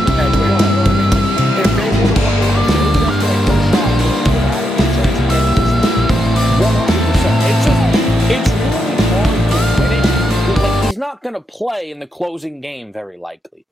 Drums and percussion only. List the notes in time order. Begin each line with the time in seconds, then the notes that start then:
0.07 kick, ride
0.33 kick, ride
0.59 snare, ride
0.86 kick, ride
1.12 kick, ride
1.38 ride
1.64 snare, ride
1.91 snare
2.04 snare
2.16 kick, crash
2.42 open hi-hat
2.68 snare, open hi-hat
2.94 kick, open hi-hat
3.20 open hi-hat
3.46 kick, open hi-hat
3.73 snare, open hi-hat
3.99 open hi-hat
4.25 kick, open hi-hat
4.52 open hi-hat
4.78 snare, open hi-hat
5.04 kick, open hi-hat
5.30 open hi-hat
5.56 kick, open hi-hat
5.83 snare, open hi-hat
6.09 kick, open hi-hat
6.36 open hi-hat
6.62 open hi-hat
6.88 snare, open hi-hat
7.14 kick, open hi-hat
7.41 open hi-hat
7.67 kick, open hi-hat
7.93 snare, open hi-hat
8.20 open hi-hat
8.46 kick, open hi-hat
8.72 open hi-hat
8.98 snare, open hi-hat
9.25 kick, open hi-hat
9.51 open hi-hat
9.77 kick, open hi-hat
10.04 snare, open hi-hat
10.31 open hi-hat
10.56 kick, open hi-hat
10.82 open hi-hat